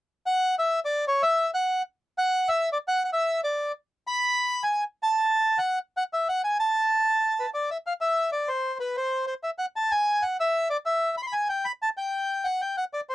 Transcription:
0.26 F#5
0.59 E5
0.85 D5
1.08 C#5
1.22 E5
1.54 F#5
2.18 F#5
2.48 E5
2.73 D5
2.88 F#5
3.05 F#5
3.13 E5
3.44 D5
4.07 B5
4.63 G#5
5.03 A5
5.58 F#5
5.97 F#5
6.13 E5
6.29 F#5
6.44 G#5
6.60 A5
7.40 B4
7.54 D5
7.71 E5
7.87 F5
8.01 E5
8.32 D5
8.48 C5
8.80 B4
8.97 C5
9.27 C5
9.43 E5
9.59 F#5
9.76 A5
9.91 G#5
10.22 F#5
10.40 E5
10.70 D5
10.86 E5
11.18 B5
11.23 C6
11.27 B5
11.33 G#5
11.49 G5
11.65 B5
11.82 A5
11.97 G5
12.44 F#5
12.61 G5
12.77 F#5
12.94 D5
13.10 C5

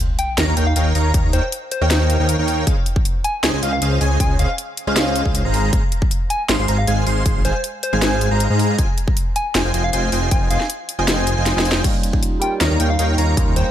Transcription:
Already playing: sub drop
0.19 G5, closed hi-hat
0.38 D#2 D#4 A#4 C#5 F5 A#5, snare, closed hi-hat
0.48 D#2 D#4 A#4 C#5 F5 A#5
0.57 D#2 D#4 A#4 C#5 F5 G5, closed hi-hat
0.67 F5
0.76 D#2 D#4 A#4 C#5 F5 G5, closed hi-hat
0.95 D#2 D#4 A#4 C#5 F5 A#5, open hi-hat
1.14 D#2 D#4 A#4 C#5 F5 A#5, kick, closed hi-hat
1.33 D#2 D#4 A#4 C5 C#5 F5 G5, closed hi-hat
1.43 C5
1.52 closed hi-hat
1.71 C5, closed hi-hat
1.81 D#2 D#4 A#4 C#5 F5 G5
1.91 C5, snare, closed hi-hat
2.10 closed hi-hat
2.20 D#2 D#4 A#4 C#5 F5 G5
2.29 closed hi-hat
2.39 D#2 D#4 A#4 C#5 F5 G5
2.48 open hi-hat
2.67 C#2 C#4 G#4 C5 D#5 F5, kick, closed hi-hat
2.86 closed hi-hat
2.96 kick
3.05 closed hi-hat
3.24 G#5, closed hi-hat
3.43 C#2 C#4 G#4 C5 D#5 G#5, snare, closed hi-hat
3.53 C#2 C#4 G#4 C5 D#5 G#5
3.63 C#2 C#4 G#4 C5 D#5 F5, closed hi-hat
3.73 F5
3.82 C#2 C#4 G#4 C5 D#5 F5, closed hi-hat
4.01 C#2 C#4 G#4 C5 D#5 G#5, open hi-hat
4.20 C#2 C#4 G#4 C5 D#5 G#5, kick, closed hi-hat
4.39 C#2 C#4 G#4 C5 D#5 F5, closed hi-hat
4.49 F5
4.58 closed hi-hat
4.77 closed hi-hat
4.87 C#2 C#4 G#4 C5 D#5 F5
4.96 snare, closed hi-hat
5.16 closed hi-hat
5.26 C#2 C#4 G#4 C5 D#5 F5, kick
5.35 closed hi-hat
5.45 G#1 G#3 G#4 C5 F5 A#5
5.54 open hi-hat
5.73 G#1 G#3 G#4 C5 F5 A#5, kick, closed hi-hat
5.92 closed hi-hat
6.02 kick
6.11 closed hi-hat
6.30 G#5, closed hi-hat
6.49 G#1 G#3 G#4 C5 F5 C6, snare, closed hi-hat
6.59 G#1 G#3 G#4 C5 F5 C6
6.68 G#1 G#3 G#4 C5 F5 A#5, closed hi-hat
6.78 F5
6.87 G#1 G#3 G#4 C5 F5 G#5, closed hi-hat
7.07 G#1 G#3 G#4 C5 F5 C6, open hi-hat
7.26 G#1 G#3 G#4 C5 F5 C6, kick, closed hi-hat
7.45 G#1 G#3 G#4 C5 F5 G#5, closed hi-hat
7.55 C5
7.64 closed hi-hat
7.83 C5, closed hi-hat
7.93 G#1 G#3 G#4 C5 F5 G#5
8.02 C5, snare, closed hi-hat
8.21 closed hi-hat
8.31 G#1 G#3 G#4 C5 F5 A#5
8.40 closed hi-hat
8.50 G#2 G#3 G#4 C5 F5 A#5
8.59 open hi-hat
8.78 F1 F4 C5 D#5 G5 G#5, kick, closed hi-hat
8.98 closed hi-hat
9.08 kick
9.17 closed hi-hat
9.36 G#5, closed hi-hat
9.55 F1 F4 C5 D#5 G5 G#5, snare, closed hi-hat
9.65 F1 F4 C5 D#5 G5 G#5
9.74 F1 F4 C5 D#5 G5 G#5, closed hi-hat
9.84 F5
9.93 F1 F4 C5 D#5 F5 G5 G#5, closed hi-hat
10.12 F1 F4 C5 D#5 G5 G#5, open hi-hat
10.31 F1 F4 C5 D#5 G5 G#5, kick, closed hi-hat
10.50 F1 F4 C5 D#5 F5 G5 G#5, closed hi-hat
10.60 snare
10.70 closed hi-hat
10.89 closed hi-hat
10.99 F1 F4 C5 D#5 G5 G#5
11.08 snare, closed hi-hat
11.27 closed hi-hat
11.37 F1 F4 C5 D#5 G5 G#5
11.46 snare, closed hi-hat
11.56 F1 F4 C5 D#5 G5 G#5, snare
11.65 open hi-hat
11.72 snare
11.82 D#2 G3 A#3 C#4 D#4 F4 A#4 C#5 F5 G5, kick, closed hi-hat, crash
12.03 closed hi-hat
12.13 kick
12.23 closed hi-hat
12.40 G3 A#3 C#4 D#4 G5, closed hi-hat
12.44 F4
12.61 D#2 D#4 A#4 C#5 F5 A#5, snare, closed hi-hat
12.71 D#2 D#4 A#4 C#5 F5 A#5
12.80 D#2 D#4 A#4 C#5 F5 G5, closed hi-hat
12.90 F5
12.99 D#2 D#4 A#4 C#5 F5 G5, closed hi-hat
13.18 D#2 D#4 A#4 C#5 F5 A#5, open hi-hat
13.35 D#2 G3 A#3 C#4 D#4 F4 A#4 C#5 F5 A#5, kick, closed hi-hat
13.56 D#2 D#4 A#4 C5 C#5 F5 G5, closed hi-hat
13.66 C5

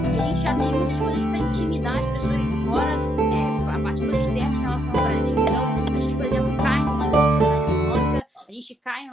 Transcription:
Already playing: E4 B4 D5 G5
0.03 B1 G2 D3 E3 G3 B3 E4 E5
0.19 E5 G5
0.30 C2 E3 G3 B3 E4
0.45 E3 G3 B3 E4 G5 B5
0.56 D2 D3 A3 C4 D4 G4 A4 C5 G5
0.73 C5
0.85 D3 A3 C4 G4
1.00 A3 C4 G4 A4
1.13 D3 A3 C4 G4
1.40 C2 D3 A3 C4 G4 B4
1.56 A3 C4 G4
1.67 D2
1.82 A3 C4 G4
1.94 B1 D3 A3 C4 G4 C5
2.22 C2 D3 A3 C4 G4
2.49 D2 D3 A3 C4 G4
2.64 A3 C4 G4
2.74 D2 D3 A3 D4 A4 B4 C5 G5
2.78 C4 G4
2.91 A3 C4 G4
3.18 A3 C4 G4 A4
3.31 D3 A3 C4 G4
3.58 D2 D3 A3 C4 G4
3.73 A3 C4 G4
4.00 A3 C4 G4
4.11 C2 D3 A3 C4 G4 C5
4.27 A3 C4 G4
4.39 D2 D3 A3 C4 G4
4.67 D2 D3 A3 C4 G4
4.94 D2 D3 A3 C4 D4 G4 A4 B4 C5 G5
5.09 A3 C4 G4
5.37 A3 C4 G4 A4
5.49 D3 A3 C4 G4
5.76 D2 D3 A3 C4 G4
5.92 A3 C4 G4
6.19 A3 C4 G4
6.31 C2 D3 A3 C4 G4 C5
6.47 A3 C4 G4
6.58 D2 D3 A3 C4 G4 D5 G5 B5 D6
6.86 D2 D3 A3 C4 G4 G5 B5
7.00 A3 C4 G4 F#5 A5
7.11 D2 D3 A3 D4 F#4 A4 D5
7.15 F#5
7.40 D3 A3 D4 F#4 A4
7.67 E2 D3 A3 D4 F#4
7.94 D2 D3 A3 D4 F#4 B4

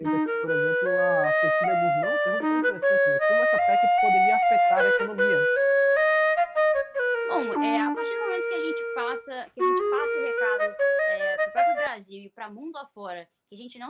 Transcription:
0.04 D#4
0.27 A#4
0.47 B4
0.86 C#5
1.24 D#5
1.64 F5 F#5
2.03 D5
2.41 D#4
2.63 B4
2.82 C#5
3.20 D#5
3.58 F5
3.98 F#5
4.38 F#5
4.42 F5
4.76 B4 C#5
4.99 A#4
5.18 B4
5.56 C#5
5.96 D#5
6.37 F5
6.55 D#5
6.74 C#5
6.95 C#5
6.99 B4
7.14 A#4
7.55 D4
7.96 A#4
9.59 F#4
9.79 G#4
9.98 A#4
10.38 B4
10.59 D#5
10.79 C#5
10.99 D#5
11.18 D5
11.37 D#5
11.57 F5
11.76 D5

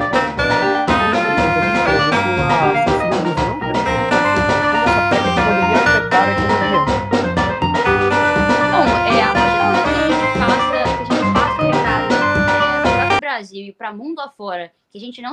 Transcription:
Already playing: A#1
0.00 D5, snare
0.11 D2 A#3 D4 G4, snare, low agogo
0.15 C4
0.25 snare
0.37 A#1 D4, kick, snare
0.50 A#4, snare, low agogo
0.62 A#3 D4 G4, muted conga
0.75 G5
0.87 F1 F3 A3 C4 D#4 F4, kick, snare, muted conga, high conga, low agogo
1.00 A4
1.12 A3 C4 F4, snare, muted conga
1.24 A4
1.37 kick, snare, high conga, low agogo
1.50 F1
1.62 C2 A3 C4 F4 C5, snare, high conga
1.74 D2, snare, low agogo
1.87 A#1 F3 A#3 D4 G4, muted nylon-string guitar stroke, kick, muted conga
1.99 D5, snare
2.11 G1 A#3 D4 G4, snare, low agogo
2.17 A#3
2.37 A#1, kick, snare, low conga
2.49 A#4, snare, low agogo
2.62 D4 G4, muted conga, low conga
2.66 A#3
2.75 F5
2.86 D#2 A#3 D#4 G4, kick, snare, muted conga, low agogo
3.00 D#5
3.11 G4, snare, muted conga, high conga
3.17 D#4
3.25 A#4, snare
3.37 A#1, kick, snare, low agogo
3.61 B1 D#4 G4 A#4
3.74 snare, low agogo
3.86 A#1 F3 C4 D4 A#4, kick, muted conga
4.00 A#4
4.11 C4 D4, snare, muted conga, low agogo
4.24 G1 C5
4.36 kick, snare, high conga
4.49 snare, low agogo
4.62 D2 C4 D4 D5
4.74 A#5, snare
4.86 G1 F4, kick, snare, muted conga, low agogo
5.11 C4 D4 G4 A#4, snare, high conga
5.23 F2 C5, snare
5.36 F4 D5, kick, snare, high conga, low agogo
5.50 C5
5.61 F2 C4 D4 A#5, muted conga
5.74 A#4, snare, low agogo
5.86 A#1 D4 A#4, kick, muted conga
5.98 A#4
6.11 C4 D4, snare, muted conga, low agogo
6.23 G1 C5
6.36 kick, snare, high conga
6.49 snare, low agogo
6.61 D2 C4 D4 D5, high conga
6.74 C6
6.87 G1, kick, snare, muted conga, low agogo
7.11 C4 D4 A#4, snare
7.24 F2 C5
7.37 D5, kick, snare, high conga, low agogo
7.50 C5
7.61 F2 C4 D4 A#5, muted conga, low conga
7.74 A#4, snare, low agogo
7.85 G1 G3 B3 D4 G4, kick, muted conga
7.99 G4, snare
8.10 B3 D4, snare, muted conga, low agogo
8.23 F1 B4, snare
8.36 kick, snare, high conga
8.49 snare, low agogo
8.60 B1 B3 D4 D5
8.73 G5
8.86 F1 F4, kick, snare, muted conga, low agogo
9.10 B3 D4 G4, snare, high conga
9.22 D2 B4
9.35 F4 D5, kick, snare, high conga, low agogo
9.47 B4
9.60 G2 B3 D4 G5, muted conga
9.72 muted clean electric guitar stroke, snare, low agogo
9.85 C2 G3 D4 D#4, kick, snare, muted conga
9.98 D#4
10.08 C4 D4 D#4, snare, muted conga, low agogo
10.22 A1 C5
10.35 kick, snare, high conga
10.48 snare, low agogo
10.58 D#2 D4 D5, muted nylon-string guitar stroke
10.73 D#5
10.85 A1, kick, snare, muted conga, low agogo
11.09 D4 D#4, snare
11.22 G2 C5, snare
11.35 C2 D5, kick, snare, high conga, low agogo
11.47 C5
11.59 A#1 D4 D#4 D#5, muted conga, low conga
11.72 G4, snare, low agogo
11.85 A#1 F3 C4 D4 A#4, kick, muted conga
11.97 A#4
12.10 D4, snare, muted conga, low agogo
12.22 G1 C5
12.35 kick, high conga
12.47 snare, low agogo
12.59 D2 C4 D4 D5
12.84 G1 F4, kick, snare, muted conga, low agogo
13.10 C4 D4 G4 A#4, snare

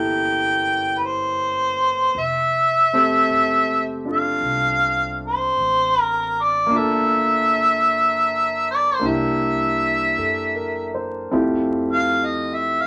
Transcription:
Already playing: G1 E3 A#3 C#4 E4 G4 A4 G5
0.99 B4
1.05 C5
2.15 F1
2.19 E5
2.93 A3 C4 G4
3.29 F#1
4.05 D4 F4 A4
4.11 F5
4.41 C2
5.27 C5
5.57 A1
6.01 A#4
6.42 D5
6.66 A#3 D4
6.70 G1 F4
6.77 A4 E5
8.71 D5
8.95 C5
8.99 C2 A#3 D4 E4
9.04 G4 E5
10.17 F#2 A4
10.55 A#4
10.94 C5
11.31 F2 A3 C4 E4 F4 G4
11.93 F5
12.25 D#5
12.54 E5
12.81 F5

